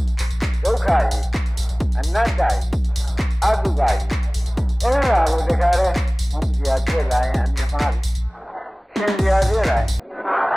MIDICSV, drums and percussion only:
0, 0, Header, 1, 2, 480
1, 0, Start_track
1, 0, Tempo, 461538
1, 1876, Time_signature, 4, 2, 24, 8
1, 10396, End_track
2, 0, Start_track
2, 0, Title_t, "Drums"
2, 78, Note_on_c, 9, 42, 50
2, 78, Note_on_c, 9, 54, 21
2, 182, Note_off_c, 9, 42, 0
2, 182, Note_off_c, 9, 54, 0
2, 196, Note_on_c, 9, 39, 55
2, 196, Note_on_c, 9, 46, 102
2, 196, Note_on_c, 9, 54, 72
2, 300, Note_off_c, 9, 39, 0
2, 300, Note_off_c, 9, 46, 0
2, 300, Note_off_c, 9, 54, 0
2, 318, Note_on_c, 9, 42, 54
2, 318, Note_on_c, 9, 54, 33
2, 422, Note_off_c, 9, 42, 0
2, 422, Note_off_c, 9, 54, 0
2, 436, Note_on_c, 9, 36, 118
2, 436, Note_on_c, 9, 39, 110
2, 436, Note_on_c, 9, 42, 72
2, 436, Note_on_c, 9, 54, 41
2, 540, Note_off_c, 9, 36, 0
2, 540, Note_off_c, 9, 39, 0
2, 540, Note_off_c, 9, 42, 0
2, 540, Note_off_c, 9, 54, 0
2, 558, Note_on_c, 9, 42, 53
2, 558, Note_on_c, 9, 54, 22
2, 662, Note_off_c, 9, 42, 0
2, 662, Note_off_c, 9, 54, 0
2, 677, Note_on_c, 9, 46, 94
2, 677, Note_on_c, 9, 54, 76
2, 781, Note_off_c, 9, 46, 0
2, 781, Note_off_c, 9, 54, 0
2, 798, Note_on_c, 9, 42, 52
2, 798, Note_on_c, 9, 54, 34
2, 902, Note_off_c, 9, 42, 0
2, 902, Note_off_c, 9, 54, 0
2, 916, Note_on_c, 9, 36, 121
2, 916, Note_on_c, 9, 42, 80
2, 916, Note_on_c, 9, 54, 43
2, 1020, Note_off_c, 9, 36, 0
2, 1020, Note_off_c, 9, 42, 0
2, 1020, Note_off_c, 9, 54, 0
2, 1038, Note_on_c, 9, 42, 54
2, 1038, Note_on_c, 9, 54, 22
2, 1142, Note_off_c, 9, 42, 0
2, 1142, Note_off_c, 9, 54, 0
2, 1156, Note_on_c, 9, 46, 115
2, 1156, Note_on_c, 9, 54, 78
2, 1260, Note_off_c, 9, 46, 0
2, 1260, Note_off_c, 9, 54, 0
2, 1278, Note_on_c, 9, 42, 79
2, 1278, Note_on_c, 9, 54, 30
2, 1382, Note_off_c, 9, 42, 0
2, 1382, Note_off_c, 9, 54, 0
2, 1396, Note_on_c, 9, 36, 119
2, 1396, Note_on_c, 9, 39, 112
2, 1396, Note_on_c, 9, 42, 52
2, 1396, Note_on_c, 9, 54, 43
2, 1500, Note_off_c, 9, 36, 0
2, 1500, Note_off_c, 9, 39, 0
2, 1500, Note_off_c, 9, 42, 0
2, 1500, Note_off_c, 9, 54, 0
2, 1518, Note_on_c, 9, 42, 53
2, 1518, Note_on_c, 9, 54, 21
2, 1622, Note_off_c, 9, 42, 0
2, 1622, Note_off_c, 9, 54, 0
2, 1636, Note_on_c, 9, 46, 93
2, 1636, Note_on_c, 9, 54, 77
2, 1697, Note_on_c, 9, 42, 65
2, 1740, Note_off_c, 9, 46, 0
2, 1740, Note_off_c, 9, 54, 0
2, 1758, Note_off_c, 9, 42, 0
2, 1758, Note_on_c, 9, 42, 51
2, 1758, Note_on_c, 9, 54, 30
2, 1862, Note_off_c, 9, 42, 0
2, 1862, Note_off_c, 9, 54, 0
2, 1876, Note_on_c, 9, 36, 123
2, 1876, Note_on_c, 9, 42, 73
2, 1876, Note_on_c, 9, 54, 43
2, 1980, Note_off_c, 9, 36, 0
2, 1980, Note_off_c, 9, 42, 0
2, 1980, Note_off_c, 9, 54, 0
2, 1998, Note_on_c, 9, 42, 50
2, 1998, Note_on_c, 9, 54, 23
2, 2102, Note_off_c, 9, 42, 0
2, 2102, Note_off_c, 9, 54, 0
2, 2116, Note_on_c, 9, 46, 98
2, 2116, Note_on_c, 9, 54, 74
2, 2220, Note_off_c, 9, 46, 0
2, 2220, Note_off_c, 9, 54, 0
2, 2238, Note_on_c, 9, 42, 52
2, 2238, Note_on_c, 9, 54, 34
2, 2342, Note_off_c, 9, 42, 0
2, 2342, Note_off_c, 9, 54, 0
2, 2356, Note_on_c, 9, 36, 116
2, 2356, Note_on_c, 9, 39, 110
2, 2356, Note_on_c, 9, 42, 73
2, 2356, Note_on_c, 9, 54, 42
2, 2460, Note_off_c, 9, 36, 0
2, 2460, Note_off_c, 9, 39, 0
2, 2460, Note_off_c, 9, 42, 0
2, 2460, Note_off_c, 9, 54, 0
2, 2478, Note_on_c, 9, 42, 51
2, 2478, Note_on_c, 9, 54, 23
2, 2582, Note_off_c, 9, 42, 0
2, 2582, Note_off_c, 9, 54, 0
2, 2597, Note_on_c, 9, 46, 91
2, 2597, Note_on_c, 9, 54, 78
2, 2701, Note_off_c, 9, 46, 0
2, 2701, Note_off_c, 9, 54, 0
2, 2718, Note_on_c, 9, 42, 51
2, 2718, Note_on_c, 9, 54, 35
2, 2822, Note_off_c, 9, 42, 0
2, 2822, Note_off_c, 9, 54, 0
2, 2836, Note_on_c, 9, 36, 122
2, 2836, Note_on_c, 9, 42, 75
2, 2836, Note_on_c, 9, 54, 44
2, 2940, Note_off_c, 9, 36, 0
2, 2940, Note_off_c, 9, 42, 0
2, 2940, Note_off_c, 9, 54, 0
2, 2958, Note_on_c, 9, 42, 53
2, 2958, Note_on_c, 9, 54, 23
2, 3062, Note_off_c, 9, 42, 0
2, 3062, Note_off_c, 9, 54, 0
2, 3077, Note_on_c, 9, 46, 114
2, 3077, Note_on_c, 9, 54, 81
2, 3181, Note_off_c, 9, 46, 0
2, 3181, Note_off_c, 9, 54, 0
2, 3198, Note_on_c, 9, 42, 75
2, 3198, Note_on_c, 9, 54, 33
2, 3302, Note_off_c, 9, 42, 0
2, 3302, Note_off_c, 9, 54, 0
2, 3316, Note_on_c, 9, 36, 121
2, 3317, Note_on_c, 9, 39, 110
2, 3317, Note_on_c, 9, 42, 52
2, 3317, Note_on_c, 9, 54, 45
2, 3420, Note_off_c, 9, 36, 0
2, 3421, Note_off_c, 9, 39, 0
2, 3421, Note_off_c, 9, 42, 0
2, 3421, Note_off_c, 9, 54, 0
2, 3438, Note_on_c, 9, 42, 52
2, 3438, Note_on_c, 9, 54, 23
2, 3542, Note_off_c, 9, 42, 0
2, 3542, Note_off_c, 9, 54, 0
2, 3557, Note_on_c, 9, 46, 94
2, 3557, Note_on_c, 9, 54, 79
2, 3618, Note_on_c, 9, 42, 63
2, 3661, Note_off_c, 9, 46, 0
2, 3661, Note_off_c, 9, 54, 0
2, 3678, Note_off_c, 9, 42, 0
2, 3678, Note_on_c, 9, 42, 49
2, 3678, Note_on_c, 9, 54, 32
2, 3782, Note_off_c, 9, 42, 0
2, 3782, Note_off_c, 9, 54, 0
2, 3796, Note_on_c, 9, 36, 112
2, 3797, Note_on_c, 9, 42, 73
2, 3797, Note_on_c, 9, 54, 44
2, 3900, Note_off_c, 9, 36, 0
2, 3901, Note_off_c, 9, 42, 0
2, 3901, Note_off_c, 9, 54, 0
2, 3918, Note_on_c, 9, 42, 53
2, 3918, Note_on_c, 9, 54, 23
2, 4022, Note_off_c, 9, 42, 0
2, 4022, Note_off_c, 9, 54, 0
2, 4037, Note_on_c, 9, 39, 56
2, 4037, Note_on_c, 9, 46, 92
2, 4037, Note_on_c, 9, 54, 73
2, 4141, Note_off_c, 9, 39, 0
2, 4141, Note_off_c, 9, 46, 0
2, 4141, Note_off_c, 9, 54, 0
2, 4158, Note_on_c, 9, 42, 51
2, 4158, Note_on_c, 9, 54, 34
2, 4262, Note_off_c, 9, 42, 0
2, 4262, Note_off_c, 9, 54, 0
2, 4276, Note_on_c, 9, 36, 114
2, 4277, Note_on_c, 9, 39, 109
2, 4277, Note_on_c, 9, 42, 71
2, 4277, Note_on_c, 9, 54, 41
2, 4380, Note_off_c, 9, 36, 0
2, 4381, Note_off_c, 9, 39, 0
2, 4381, Note_off_c, 9, 42, 0
2, 4381, Note_off_c, 9, 54, 0
2, 4398, Note_on_c, 9, 42, 51
2, 4398, Note_on_c, 9, 54, 23
2, 4502, Note_off_c, 9, 42, 0
2, 4502, Note_off_c, 9, 54, 0
2, 4517, Note_on_c, 9, 46, 93
2, 4517, Note_on_c, 9, 54, 78
2, 4621, Note_off_c, 9, 46, 0
2, 4621, Note_off_c, 9, 54, 0
2, 4638, Note_on_c, 9, 42, 53
2, 4638, Note_on_c, 9, 54, 34
2, 4742, Note_off_c, 9, 42, 0
2, 4742, Note_off_c, 9, 54, 0
2, 4756, Note_on_c, 9, 36, 112
2, 4757, Note_on_c, 9, 42, 74
2, 4757, Note_on_c, 9, 54, 45
2, 4860, Note_off_c, 9, 36, 0
2, 4861, Note_off_c, 9, 42, 0
2, 4861, Note_off_c, 9, 54, 0
2, 4878, Note_on_c, 9, 42, 54
2, 4878, Note_on_c, 9, 54, 23
2, 4982, Note_off_c, 9, 42, 0
2, 4982, Note_off_c, 9, 54, 0
2, 4996, Note_on_c, 9, 46, 109
2, 4996, Note_on_c, 9, 54, 81
2, 5100, Note_off_c, 9, 46, 0
2, 5100, Note_off_c, 9, 54, 0
2, 5118, Note_on_c, 9, 42, 75
2, 5118, Note_on_c, 9, 54, 33
2, 5222, Note_off_c, 9, 42, 0
2, 5222, Note_off_c, 9, 54, 0
2, 5236, Note_on_c, 9, 36, 112
2, 5237, Note_on_c, 9, 39, 113
2, 5237, Note_on_c, 9, 42, 52
2, 5237, Note_on_c, 9, 54, 45
2, 5340, Note_off_c, 9, 36, 0
2, 5341, Note_off_c, 9, 39, 0
2, 5341, Note_off_c, 9, 42, 0
2, 5341, Note_off_c, 9, 54, 0
2, 5358, Note_on_c, 9, 42, 49
2, 5358, Note_on_c, 9, 54, 22
2, 5462, Note_off_c, 9, 42, 0
2, 5462, Note_off_c, 9, 54, 0
2, 5476, Note_on_c, 9, 46, 93
2, 5476, Note_on_c, 9, 54, 80
2, 5537, Note_on_c, 9, 42, 66
2, 5580, Note_off_c, 9, 46, 0
2, 5580, Note_off_c, 9, 54, 0
2, 5598, Note_off_c, 9, 42, 0
2, 5598, Note_on_c, 9, 42, 47
2, 5598, Note_on_c, 9, 54, 32
2, 5702, Note_off_c, 9, 42, 0
2, 5702, Note_off_c, 9, 54, 0
2, 5716, Note_on_c, 9, 36, 117
2, 5716, Note_on_c, 9, 42, 77
2, 5716, Note_on_c, 9, 54, 43
2, 5820, Note_off_c, 9, 36, 0
2, 5820, Note_off_c, 9, 42, 0
2, 5820, Note_off_c, 9, 54, 0
2, 5838, Note_on_c, 9, 42, 51
2, 5838, Note_on_c, 9, 54, 22
2, 5942, Note_off_c, 9, 42, 0
2, 5942, Note_off_c, 9, 54, 0
2, 5957, Note_on_c, 9, 46, 96
2, 5957, Note_on_c, 9, 54, 69
2, 6061, Note_off_c, 9, 46, 0
2, 6061, Note_off_c, 9, 54, 0
2, 6078, Note_on_c, 9, 42, 54
2, 6078, Note_on_c, 9, 54, 34
2, 6182, Note_off_c, 9, 42, 0
2, 6182, Note_off_c, 9, 54, 0
2, 6196, Note_on_c, 9, 36, 116
2, 6196, Note_on_c, 9, 39, 115
2, 6196, Note_on_c, 9, 42, 77
2, 6196, Note_on_c, 9, 54, 43
2, 6300, Note_off_c, 9, 36, 0
2, 6300, Note_off_c, 9, 39, 0
2, 6300, Note_off_c, 9, 42, 0
2, 6300, Note_off_c, 9, 54, 0
2, 6318, Note_on_c, 9, 42, 53
2, 6318, Note_on_c, 9, 54, 21
2, 6422, Note_off_c, 9, 42, 0
2, 6422, Note_off_c, 9, 54, 0
2, 6436, Note_on_c, 9, 46, 88
2, 6436, Note_on_c, 9, 54, 76
2, 6540, Note_off_c, 9, 46, 0
2, 6540, Note_off_c, 9, 54, 0
2, 6558, Note_on_c, 9, 42, 54
2, 6558, Note_on_c, 9, 54, 34
2, 6662, Note_off_c, 9, 42, 0
2, 6662, Note_off_c, 9, 54, 0
2, 6676, Note_on_c, 9, 36, 112
2, 6676, Note_on_c, 9, 42, 78
2, 6676, Note_on_c, 9, 54, 42
2, 6780, Note_off_c, 9, 36, 0
2, 6780, Note_off_c, 9, 42, 0
2, 6780, Note_off_c, 9, 54, 0
2, 6798, Note_on_c, 9, 42, 52
2, 6798, Note_on_c, 9, 54, 23
2, 6902, Note_off_c, 9, 42, 0
2, 6902, Note_off_c, 9, 54, 0
2, 6916, Note_on_c, 9, 46, 105
2, 6916, Note_on_c, 9, 54, 82
2, 7020, Note_off_c, 9, 46, 0
2, 7020, Note_off_c, 9, 54, 0
2, 7038, Note_on_c, 9, 42, 76
2, 7038, Note_on_c, 9, 54, 32
2, 7142, Note_off_c, 9, 42, 0
2, 7142, Note_off_c, 9, 54, 0
2, 7156, Note_on_c, 9, 36, 114
2, 7156, Note_on_c, 9, 39, 125
2, 7156, Note_on_c, 9, 42, 53
2, 7156, Note_on_c, 9, 54, 43
2, 7260, Note_off_c, 9, 36, 0
2, 7260, Note_off_c, 9, 39, 0
2, 7260, Note_off_c, 9, 42, 0
2, 7260, Note_off_c, 9, 54, 0
2, 7278, Note_on_c, 9, 42, 53
2, 7278, Note_on_c, 9, 54, 22
2, 7382, Note_off_c, 9, 42, 0
2, 7382, Note_off_c, 9, 54, 0
2, 7396, Note_on_c, 9, 46, 94
2, 7396, Note_on_c, 9, 54, 82
2, 7457, Note_on_c, 9, 42, 62
2, 7500, Note_off_c, 9, 46, 0
2, 7500, Note_off_c, 9, 54, 0
2, 7517, Note_off_c, 9, 42, 0
2, 7517, Note_on_c, 9, 42, 51
2, 7517, Note_on_c, 9, 54, 32
2, 7621, Note_off_c, 9, 42, 0
2, 7621, Note_off_c, 9, 54, 0
2, 7636, Note_on_c, 9, 36, 117
2, 7636, Note_on_c, 9, 42, 83
2, 7636, Note_on_c, 9, 54, 42
2, 7740, Note_off_c, 9, 36, 0
2, 7740, Note_off_c, 9, 42, 0
2, 7740, Note_off_c, 9, 54, 0
2, 7758, Note_on_c, 9, 42, 55
2, 7758, Note_on_c, 9, 54, 22
2, 7862, Note_off_c, 9, 42, 0
2, 7862, Note_off_c, 9, 54, 0
2, 7876, Note_on_c, 9, 39, 63
2, 7876, Note_on_c, 9, 46, 95
2, 7876, Note_on_c, 9, 54, 67
2, 7980, Note_off_c, 9, 39, 0
2, 7980, Note_off_c, 9, 46, 0
2, 7980, Note_off_c, 9, 54, 0
2, 7998, Note_on_c, 9, 42, 54
2, 7998, Note_on_c, 9, 54, 33
2, 8102, Note_off_c, 9, 42, 0
2, 8102, Note_off_c, 9, 54, 0
2, 8116, Note_on_c, 9, 36, 113
2, 8116, Note_on_c, 9, 39, 118
2, 8116, Note_on_c, 9, 42, 75
2, 8116, Note_on_c, 9, 54, 40
2, 8220, Note_off_c, 9, 36, 0
2, 8220, Note_off_c, 9, 39, 0
2, 8220, Note_off_c, 9, 42, 0
2, 8220, Note_off_c, 9, 54, 0
2, 8237, Note_on_c, 9, 42, 55
2, 8237, Note_on_c, 9, 54, 22
2, 8341, Note_off_c, 9, 42, 0
2, 8341, Note_off_c, 9, 54, 0
2, 8356, Note_on_c, 9, 46, 93
2, 8356, Note_on_c, 9, 54, 74
2, 8460, Note_off_c, 9, 46, 0
2, 8460, Note_off_c, 9, 54, 0
2, 8477, Note_on_c, 9, 42, 55
2, 8477, Note_on_c, 9, 54, 33
2, 8581, Note_off_c, 9, 42, 0
2, 8581, Note_off_c, 9, 54, 0
2, 9317, Note_on_c, 9, 38, 65
2, 9421, Note_off_c, 9, 38, 0
2, 9438, Note_on_c, 9, 38, 73
2, 9542, Note_off_c, 9, 38, 0
2, 9556, Note_on_c, 9, 36, 125
2, 9556, Note_on_c, 9, 42, 84
2, 9556, Note_on_c, 9, 49, 104
2, 9556, Note_on_c, 9, 51, 69
2, 9556, Note_on_c, 9, 54, 42
2, 9660, Note_off_c, 9, 36, 0
2, 9660, Note_off_c, 9, 42, 0
2, 9660, Note_off_c, 9, 49, 0
2, 9660, Note_off_c, 9, 51, 0
2, 9660, Note_off_c, 9, 54, 0
2, 9678, Note_on_c, 9, 42, 59
2, 9678, Note_on_c, 9, 54, 20
2, 9782, Note_off_c, 9, 42, 0
2, 9782, Note_off_c, 9, 54, 0
2, 9796, Note_on_c, 9, 45, 60
2, 9796, Note_on_c, 9, 46, 105
2, 9796, Note_on_c, 9, 54, 66
2, 9900, Note_off_c, 9, 45, 0
2, 9900, Note_off_c, 9, 46, 0
2, 9900, Note_off_c, 9, 54, 0
2, 9918, Note_on_c, 9, 42, 58
2, 9918, Note_on_c, 9, 54, 32
2, 10022, Note_off_c, 9, 42, 0
2, 10022, Note_off_c, 9, 54, 0
2, 10036, Note_on_c, 9, 36, 114
2, 10036, Note_on_c, 9, 39, 119
2, 10036, Note_on_c, 9, 42, 78
2, 10036, Note_on_c, 9, 51, 69
2, 10036, Note_on_c, 9, 54, 40
2, 10140, Note_off_c, 9, 36, 0
2, 10140, Note_off_c, 9, 39, 0
2, 10140, Note_off_c, 9, 42, 0
2, 10140, Note_off_c, 9, 51, 0
2, 10140, Note_off_c, 9, 54, 0
2, 10158, Note_on_c, 9, 42, 57
2, 10158, Note_on_c, 9, 45, 66
2, 10158, Note_on_c, 9, 54, 22
2, 10262, Note_off_c, 9, 42, 0
2, 10262, Note_off_c, 9, 45, 0
2, 10262, Note_off_c, 9, 54, 0
2, 10277, Note_on_c, 9, 46, 99
2, 10277, Note_on_c, 9, 54, 75
2, 10381, Note_off_c, 9, 46, 0
2, 10381, Note_off_c, 9, 54, 0
2, 10396, End_track
0, 0, End_of_file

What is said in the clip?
ဒုက္ခကြီးအနတ္တကြီးအတုပကြီးအဲ့ဒါကိုတခါတည်းမုန်းစရာဖြစ်လာရင်အမြင်မှားပြီရှင်စရာဖြစ်လာရင်